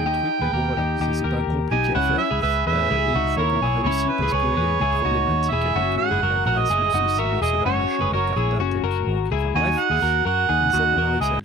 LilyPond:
<<
  \new Staff \with { instrumentName = "Harmonica" } { \time 4/4 \key cis \dorian \tempo 4 = 126 g''2. r8 gis''8 | fis''8 e''8 e''8 e''4. cis''4 | cis''8 b'8 cis''2~ cis''8 e''8~ | e''8 fis''4 fis''16 dis''4~ dis''16 e''8 dis''8 |
cis''4 cis''4 r2 | gis''8 fis''4 fis''2 dis''8 | }
  \new Staff \with { instrumentName = "Clean electric guitar" } { \time 4/4 \key cis \dorian <dis' g'>8. <gis' b'>16 <g' ais'>8 <dis' g'>8 <dis' g'>8 <g' ais'>4 <dis' g'>8 | <cis' e'>8. <e' gis'>16 <gis' b'>8 <gis' b'>8 <e' gis'>8 <dis' fis'>8 <e' ais'>8 <e' gis'>8 | <cis' e'>8. <e' gis'>16 <gis' b'>8 <gis' b'>8 <e' gis'>8 <dis' fis'>4 <e' gis'>8 | <cis' fis'>8. <e' gis'>16 <fis' ais'>8 <fis' ais'>8 <e' gis'>8 <dis' fis'>8 <fis' ais'>8 <e' gis'>8 |
<cis' fis'>8. <gis' b'>16 <fis' ais'>8 <e' gis'>8 <cis' fis'>8 <fis' ais'>4 <e' gis'>8 | <dis' fis'>8. <e' gis'>16 <fis' ais'>8 <fis' ais'>8 <dis' gis'>8 <dis' fis'>8 <fis' ais'>8 <e' gis'>8 | }
  \new Staff \with { instrumentName = "Fingered electric bass" } { \clef bass \time 4/4 \key cis \dorian dis,8 r16 dis,16 dis,8 dis,8 dis,8 dis,8 dis,8 b,,8 | cis,8 r16 cis,16 cis,8 e,8 cis,8 cis,8 dis,8 b,,8 | cis,8 r16 cis,16 cis,8 e,8 cis,8 cis,8 dis,8 e,,8 | fis,,8 r16 fis,,16 fis,,8 ais,,8 fis,,8 fis,,8 gis,,8 e,,8 |
fis,,8 r16 fis,,16 fis,,8 ais,,8 fis,,8 fis,,8 gis,,8 cis,8 | dis,8 r16 dis,16 dis,8 fis,8 dis,8 dis,8 e,8 cis,8 | }
>>